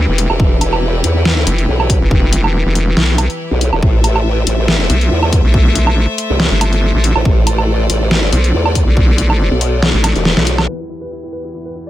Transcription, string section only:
Already playing: E3 E4 G4 B4
3.83 A3 A4 C5 E5
7.25 D5
10.68 E2 E3 B3 G4

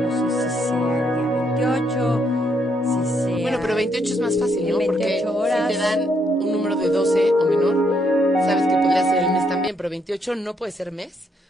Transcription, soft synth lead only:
3.38 A#4
4.03 G#4
4.18 A#4
4.25 G#4
4.57 B4
5.00 C#5
5.11 D#5
6.84 A#4
7.48 G#4
7.70 A#4
7.91 C#5
8.35 F#5

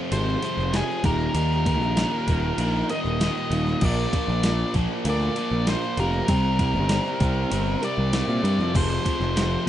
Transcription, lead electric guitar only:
0.13 C5
0.76 G#4
1.05 A#4
2.90 D#5
3.85 D5
5.10 D5
5.69 C5
6.00 A#4
7.85 D5
8.76 C5

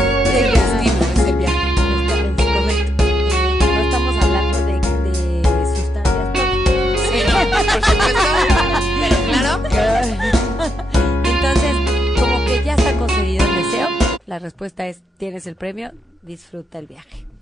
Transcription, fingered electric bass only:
Already playing: F#1
0.55 F#1
0.86 C2
1.16 C#2
1.62 C#2
1.77 C#2
2.39 C#2
3.61 C#2
4.22 C#2
6.05 F#1
6.52 F#1
6.66 F#1
7.28 F#1
8.50 F#1
9.11 F#1
10.95 C#2
11.41 C#2
11.56 C#2
12.17 C#2

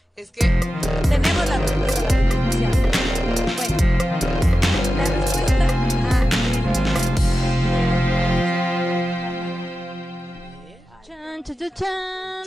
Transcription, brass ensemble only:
0.62 F3 C4 F4
1.46 F3 C4 F4
2.31 F3 C4 F4
4.00 F3 C4 F4
5.69 F3 C4 F4
6.64 F3 C4 F4
7.17 F3 C4 F4

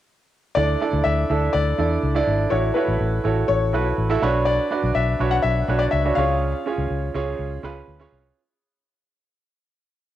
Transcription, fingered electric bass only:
0.57 D2
0.93 D2
1.06 D2
1.30 D2
1.54 D2
1.78 E2
2.03 C#2
2.27 G#1
2.52 A1
2.88 A1
3.00 A1
3.25 A1
3.49 A1
3.74 B1
3.98 A1
4.22 B1
4.83 B1
4.95 B1
5.20 B1
5.44 B1
5.68 B1
5.93 C#2
6.17 C#2
6.78 C#2
6.90 C#2
7.15 C#2
7.39 C#2
7.63 C#2
7.88 D2
8.12 C2

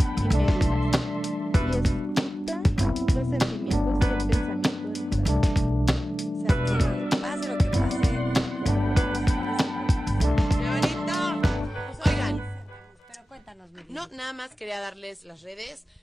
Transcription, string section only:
Already playing: A4 F#5 G5 B5
0.32 A4 D5 E5 C6
6.50 D5 E5
7.74 F#5 C6
8.67 A4 F#5 G5 B5
10.21 A4 D5 E5 C6
11.44 F#3 A4 B4 G5

